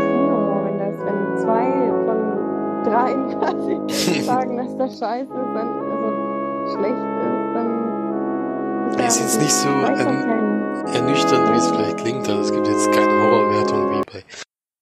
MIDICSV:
0, 0, Header, 1, 6, 480
1, 0, Start_track
1, 0, Key_signature, 4, "minor"
1, 0, Tempo, 914634
1, 1242, Time_signature, 6, 3, 24, 8
1, 1242, Tempo, 958466
1, 2202, Tempo, 1001669
1, 3162, Tempo, 910470
1, 5562, Tempo, 925926
1, 6522, Tempo, 966184
1, 7188, End_track
2, 0, Start_track
2, 0, Title_t, "Cornet"
2, 0, Program_c, 0, 56
2, 0, Note_on_c, 0, 73, 88
2, 355, Note_off_c, 0, 73, 0
2, 518, Note_on_c, 0, 71, 64
2, 755, Note_on_c, 0, 69, 54
2, 763, Note_off_c, 0, 71, 0
2, 1001, Note_on_c, 0, 66, 51
2, 1009, Note_off_c, 0, 69, 0
2, 1236, Note_off_c, 0, 66, 0
2, 1240, Note_on_c, 0, 68, 65
2, 1946, Note_off_c, 0, 68, 0
2, 2694, Note_on_c, 0, 68, 60
2, 2931, Note_on_c, 0, 73, 55
2, 2938, Note_off_c, 0, 68, 0
2, 3407, Note_on_c, 0, 69, 54
2, 3415, Note_off_c, 0, 73, 0
2, 3889, Note_on_c, 0, 68, 46
2, 3897, Note_off_c, 0, 69, 0
2, 4124, Note_off_c, 0, 68, 0
2, 4127, Note_on_c, 0, 66, 69
2, 5540, Note_off_c, 0, 66, 0
2, 5563, Note_on_c, 0, 68, 87
2, 6121, Note_off_c, 0, 68, 0
2, 6280, Note_on_c, 0, 72, 87
2, 6975, Note_off_c, 0, 72, 0
2, 6993, Note_on_c, 0, 73, 69
2, 7188, Note_off_c, 0, 73, 0
2, 7188, End_track
3, 0, Start_track
3, 0, Title_t, "French horn section"
3, 0, Program_c, 1, 60
3, 0, Note_on_c, 1, 64, 54
3, 428, Note_off_c, 1, 64, 0
3, 518, Note_on_c, 1, 66, 50
3, 1231, Note_off_c, 1, 66, 0
3, 1250, Note_on_c, 1, 64, 46
3, 1963, Note_on_c, 1, 63, 40
3, 1966, Note_off_c, 1, 64, 0
3, 2518, Note_off_c, 1, 63, 0
3, 2700, Note_on_c, 1, 64, 45
3, 4825, Note_off_c, 1, 64, 0
3, 4848, Note_on_c, 1, 63, 53
3, 5562, Note_off_c, 1, 63, 0
3, 5563, Note_on_c, 1, 64, 62
3, 6192, Note_off_c, 1, 64, 0
3, 6280, Note_on_c, 1, 66, 62
3, 7188, Note_off_c, 1, 66, 0
3, 7188, End_track
4, 0, Start_track
4, 0, Title_t, "Euphonium"
4, 0, Program_c, 2, 58
4, 0, Note_on_c, 2, 61, 52
4, 422, Note_off_c, 2, 61, 0
4, 511, Note_on_c, 2, 61, 46
4, 1228, Note_off_c, 2, 61, 0
4, 1246, Note_on_c, 2, 61, 44
4, 1960, Note_on_c, 2, 60, 39
4, 1967, Note_off_c, 2, 61, 0
4, 2517, Note_off_c, 2, 60, 0
4, 2688, Note_on_c, 2, 61, 39
4, 4099, Note_off_c, 2, 61, 0
4, 4127, Note_on_c, 2, 60, 43
4, 5540, Note_off_c, 2, 60, 0
4, 5560, Note_on_c, 2, 61, 53
4, 6120, Note_off_c, 2, 61, 0
4, 6278, Note_on_c, 2, 63, 54
4, 6974, Note_off_c, 2, 63, 0
4, 6996, Note_on_c, 2, 61, 39
4, 7188, Note_off_c, 2, 61, 0
4, 7188, End_track
5, 0, Start_track
5, 0, Title_t, "Trombone"
5, 0, Program_c, 3, 57
5, 0, Note_on_c, 3, 56, 54
5, 432, Note_off_c, 3, 56, 0
5, 521, Note_on_c, 3, 54, 54
5, 1246, Note_on_c, 3, 56, 47
5, 1254, Note_off_c, 3, 54, 0
5, 1957, Note_off_c, 3, 56, 0
5, 1960, Note_on_c, 3, 56, 42
5, 2506, Note_off_c, 3, 56, 0
5, 2691, Note_on_c, 3, 56, 41
5, 5537, Note_off_c, 3, 56, 0
5, 5561, Note_on_c, 3, 56, 62
5, 7188, Note_off_c, 3, 56, 0
5, 7188, End_track
6, 0, Start_track
6, 0, Title_t, "Tuba"
6, 0, Program_c, 4, 58
6, 0, Note_on_c, 4, 40, 53
6, 493, Note_off_c, 4, 40, 0
6, 514, Note_on_c, 4, 33, 53
6, 1244, Note_on_c, 4, 32, 45
6, 1252, Note_off_c, 4, 33, 0
6, 2519, Note_off_c, 4, 32, 0
6, 2691, Note_on_c, 4, 37, 40
6, 5537, Note_off_c, 4, 37, 0
6, 5561, Note_on_c, 4, 40, 58
6, 6120, Note_off_c, 4, 40, 0
6, 6276, Note_on_c, 4, 44, 54
6, 6992, Note_on_c, 4, 37, 43
6, 6999, Note_off_c, 4, 44, 0
6, 7188, Note_off_c, 4, 37, 0
6, 7188, End_track
0, 0, End_of_file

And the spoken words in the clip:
Kino, wenn das, wenn zwei von dreien quasi sagen, dass das scheiße ist, dann also schlecht ist, dann ist Es ist jetzt nicht so ernüchternd, wie es vielleicht klingt. Also es gibt jetzt keine Horrorwertung wie bei